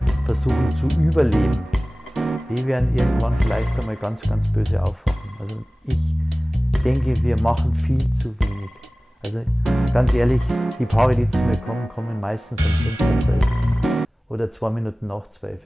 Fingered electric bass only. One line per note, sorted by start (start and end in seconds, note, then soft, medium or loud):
0.08 0.47 C#2 medium
0.50 0.89 D#2 medium
0.91 1.30 D#2 medium
1.33 1.53 B1 medium
2.80 2.98 A#1 medium
3.00 3.39 B1 medium
3.41 3.80 A#1 medium
4.25 4.64 G#1 loud
4.67 4.87 F1 medium
5.92 6.51 D#2 medium
6.54 6.74 B1 medium
6.74 7.14 C#2 medium
7.17 7.56 D#2 medium
7.58 7.97 D#2 loud
8.00 8.20 B1 medium
9.47 9.66 A#1 medium
9.67 10.06 B1 loud
10.08 10.48 A#1 medium
10.92 11.31 G#1 medium
11.34 11.54 F1 medium
12.59 12.79 D#2 medium
13.01 13.21 A#1 loud
13.22 13.41 B1 medium
13.42 13.81 A#1 loud